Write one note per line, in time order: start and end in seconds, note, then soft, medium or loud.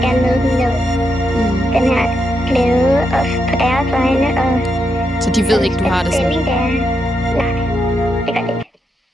0.00 8.26 A#1 medium
0.00 8.26 F2 medium
0.00 8.26 A#2 medium
0.00 8.27 F3 medium
0.00 8.28 C#4 medium
0.00 8.63 A#4 medium
0.00 8.26 F5 medium
7.65 8.30 G#4 loud
8.27 8.63 A#1 medium
8.27 8.63 F2 medium
8.27 8.63 A#2 medium
8.27 8.63 A#4 loud
8.27 8.63 F5 medium